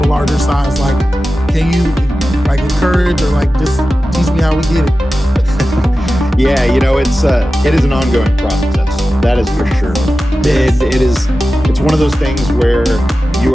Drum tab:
HH |--o---o---o---o-|--o---o---o---o-|--o---o---o---o-|--o---o---o---o-|
CP |----------------|----------------|----------------|----------------|
T2 |-oo-------------|-oo-------------|-oo-------------|-oo-------------|
BD |o---o---o---o---|o---o---o---o---|o---o---o---o---|o---o---o---o---|

HH |--o---o---o---o-|--o---o---o---o-|--o---o---o---o-|
CP |----------------|----x-------x---|----xx------x---|
T2 |-oo------------o|-oo-------------|-oo-------------|
BD |o---o---o---o---|o---o---o---o---|o---o---o---o---|